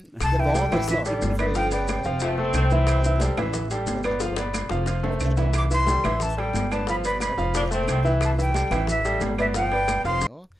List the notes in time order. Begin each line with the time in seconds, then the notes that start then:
0.20 C2 A5, high bongo, high conga, high timbale, claves, maracas
0.38 E3 E4 E5 G5, high bongo, high conga
0.54 G3 G4 A4, high bongo, high conga, high timbale, maracas
0.72 A1 E3 E4 E5, high conga, low conga, high timbale, claves, maracas
0.88 E5, high bongo, high conga, low conga, maracas
1.05 G3 G4 A4 D5, high bongo, high conga, high timbale, maracas
1.22 G1, high bongo, low bongo, high conga, high timbale, maracas
1.38 B3 B4 D5 E5, high conga, high timbale, claves, maracas
1.55 F3 F4 F5 G5, high bongo, maracas
1.71 B3 B4 D5 G5, high bongo, high conga, high timbale, maracas
1.88 G5, high bongo, high conga, high timbale, claves, maracas
2.04 F1 F3 F4 F5, high bongo, high conga, maracas
2.20 F3 A3 F4 F5, high bongo, high conga, high timbale, maracas
2.38 A3 C4 A4 C5, high bongo, high conga
2.53 C2 C4, high bongo, low bongo, high conga, high timbale, low timbale, claves, maracas
2.70 E3 C4 E4 E5, high conga, maracas
2.87 high bongo, high conga, high timbale, claves, maracas
3.04 E3 E4 E5, high bongo, high conga, maracas
3.20 G3 G4 A4, high bongo, high conga, high timbale, maracas
3.37 A1 E3 E4 E5, high bongo, high conga, low conga, high timbale, claves, maracas
3.54 high bongo, high conga, low conga, maracas
3.70 G3 G4 A4, high bongo, high conga, high timbale, maracas
3.86 G1, high bongo, low bongo, high conga, high timbale, maracas
4.03 B3 B4 D5, high conga, high timbale, claves, maracas
4.20 F3 F4 F5, high bongo, high conga, maracas
4.36 B3 B4 D5, high bongo, high conga, high timbale, maracas
4.53 high bongo, high conga, high timbale, claves, maracas
4.69 F1 F3 F4 F5, high bongo, high conga, maracas
4.86 F3 F4 F5, low bongo, high conga, high timbale, maracas
5.03 A3 A4 C5, low bongo, high conga, high timbale
5.20 C2, high conga, high timbale, claves, maracas
5.37 E3 E4 E5, low bongo, high conga, low timbale, maracas
5.53 high bongo, high conga, high timbale, claves, maracas
5.58 D6
5.70 E3 E4 E5 C6, high bongo, high conga, maracas
5.87 G3 G4 A4, high bongo, high conga, high timbale, maracas
6.04 A1 E3 E4 E5, high bongo, high conga, low conga, high timbale, claves, maracas
6.20 A5, high bongo, high conga, low conga, maracas
6.37 G3 G4 A4 G5, high bongo, high conga, high timbale
6.53 G1, high bongo, low bongo, high conga, high timbale, low timbale, maracas
6.71 B3 B4 D5 A5, high conga, high timbale, claves, maracas
6.87 F3 F4 F5 B5, high bongo, high conga, maracas
7.04 B3 B4 D5 B5, high bongo, high conga, high timbale, maracas
7.20 B5, high bongo, high conga, high timbale, claves, maracas
7.37 F1 F3 F4 F5, high bongo, high conga, maracas
7.54 F3 D4 F4 F5, high bongo, high conga, high timbale, maracas
7.71 A3 C4 A4 C5, high bongo, high conga, maracas
7.88 C2 C4, high bongo, low bongo, high conga, high timbale, low timbale, claves, maracas
8.04 E3 E4 E5, maracas
8.21 high bongo, high conga, high timbale, claves, maracas
8.25 A5
8.37 E3 E4 E5, high bongo, high conga, maracas
8.41 G5
8.54 G3 G4 A4, high bongo, high conga, high timbale, maracas
8.71 A1 E3 E4 E5, high bongo, high conga, low conga, high timbale, claves, maracas
8.87 E5, high bongo, high conga, low conga, maracas
9.04 G3 G4 A4, high bongo, high conga, high timbale, maracas
9.21 G1, high bongo, low bongo, high conga, high timbale, low timbale, maracas
9.38 B3 B4 D5 E5, high conga, high timbale, claves, maracas
9.54 F3 F4 F5 G5, high bongo, high conga, maracas
9.71 B3 B4 D5, high bongo, high conga, high timbale
9.88 high bongo, high conga, high timbale, claves, maracas
10.04 F1 F3 F4 F5 C6, high bongo, high conga, maracas
10.21 F3 F4 F5, high bongo, high conga, high timbale, maracas